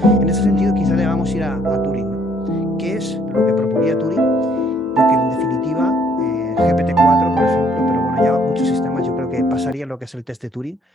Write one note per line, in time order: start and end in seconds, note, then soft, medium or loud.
0.02 3.30 C2 soft
0.02 1.61 B4 soft
0.02 1.60 F#5 medium
0.43 2.02 G2 soft
0.83 2.45 C3 soft
1.65 3.30 G4 soft
1.65 3.30 B4 soft
1.65 2.45 E5 medium
2.48 3.31 E3 soft
3.34 6.55 A2 medium
3.34 3.73 A4 medium
3.34 3.76 C5 medium
3.76 4.55 E4 soft
3.76 4.14 B4 medium
3.76 4.17 D5 medium
4.16 4.95 C4 soft
4.16 4.95 C5 soft
4.16 4.97 E5 medium
4.57 5.36 E4 soft
4.96 5.77 C4 soft
4.96 6.15 E5 medium
4.96 6.14 A5 medium
5.38 6.17 E4 soft
5.78 6.56 C4 soft
6.18 6.57 E4 soft
6.57 9.72 F2 medium
6.57 6.96 C5 medium
6.57 6.97 F5 medium
6.97 7.78 C4 soft
6.97 7.36 F5 medium
6.97 7.39 A5 medium
7.37 8.18 A3 soft
7.37 8.15 C5 medium
7.37 8.21 G5 medium
7.79 8.57 C4 soft
8.18 9.72 A3 medium
8.18 9.34 C5 medium
8.18 9.33 F5 medium
8.59 9.36 C4 soft
8.98 9.72 F4 medium
9.38 9.72 C4 soft